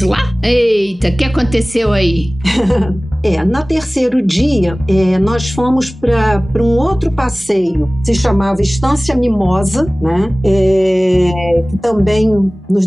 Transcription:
Already playing: C2
0.17 A#1
1.00 C2
1.44 C2
1.86 C2
2.70 D2
3.12 D2
3.54 C2
4.38 D2
4.80 D2
5.22 D2
6.07 C2
6.49 C2
6.91 A#1
7.75 C2
8.17 C2
8.60 C2
9.45 D2
9.87 D2
10.30 C2
11.14 D2
11.56 D2
11.99 D2

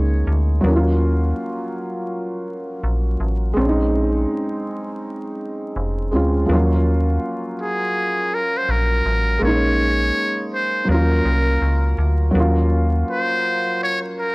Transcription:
Already playing: C#2 G#3 A#3 C#4 D#4
0.27 D2
0.61 D#2 F#3 A#3
0.67 C#4 E4
0.76 F4
2.84 A#1
3.20 A1
3.53 A#1 G#3 C4
3.59 C#4 D4
3.69 D#4
5.76 F1
6.11 D2 G#3 C4 C#4
6.16 F4
6.46 D#2 F3 A#3
6.51 F#3 C#4 F4
7.62 G#4
8.34 A#4
8.57 C5
8.69 A#1 A#4
9.05 A1
9.39 A#1 G#3 A#3
9.44 C#4 D#4 C#5
10.54 C5
10.85 D#2 F#3 A#3
10.91 C#4 F4 A#4
11.25 C2
11.62 C#2
11.98 D2
12.31 D#2 F#3 A#3
12.37 C#4 F4
13.11 C5
13.84 C#5
14.20 A#4

